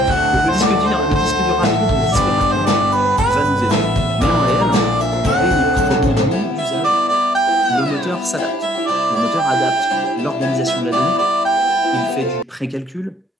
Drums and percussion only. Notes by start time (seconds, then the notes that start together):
0.07 kick, closed hi-hat
0.34 kick
0.60 snare, closed hi-hat
1.11 kick, closed hi-hat
1.62 snare, closed hi-hat
1.89 kick
2.03 snare
2.15 kick, closed hi-hat, shaker
2.41 kick, shaker
2.66 snare, closed hi-hat, shaker
2.80 shaker
2.92 shaker
3.17 kick, closed hi-hat, shaker
3.44 shaker
3.69 snare, closed hi-hat, shaker
3.95 kick, shaker
4.21 kick, closed hi-hat, shaker
4.48 shaker
4.72 snare, closed hi-hat, shaker
5.00 shaker
5.12 shaker
5.24 kick, shaker
5.51 kick, shaker
5.65 shaker
5.77 kick, shaker
5.90 snare, shaker
6.03 kick, shaker
6.16 snare, shaker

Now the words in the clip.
Donc le disque dur, le disque dur rapide, le disque rapide va nous aider. Mais en réel, dès les premières minutes d'usage, le moteur s'adapte. Le moteur adapte l'organisation de la donnée. Il fait du pré-calcul.